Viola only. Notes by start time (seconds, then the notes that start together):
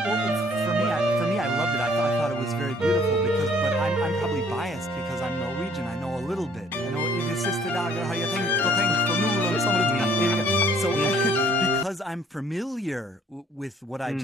0.05 F5
0.28 D5
0.51 D#5
0.96 D5
1.42 F5
1.87 D5
2.80 A#4
3.03 A4
3.26 A#4
3.49 D#5
3.73 C5
3.96 A#4
4.21 A4
4.46 G4
4.73 C5
6.73 G4
7.20 F4
7.66 G4
8.13 G4
8.61 D4
10.00 F4
10.46 G4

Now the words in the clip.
Well, for me, I, for me, I loved it. I thought I thought it was very beautiful because, but I'm I'm probably biased because I'm Norwegian. I know a little bit. I know i de siste dagar har jag tänkt Ja, ja, och ja. tänkt och Nolan sommarets eviga. So I, mm. because I'm familiar with what I mm.